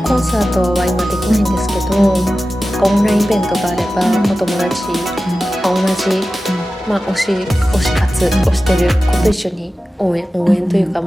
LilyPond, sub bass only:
\new Staff \with { instrumentName = "Sub bass" } { \clef bass \time 4/4 \key b \major \tempo 4 = 129 b,,8. b,,4 b,,8. b,,8. b,,8. | b,,8. b,,4 b,,8. b,,8. b,,8. | e,,8. e,,4 e,,16 e,,8. e,,4 e,,16 | e,,8. e,,16 e,,8. e,,16 r2 |
b,,8. b,,4 b,,8. b,,8. b,,8. | }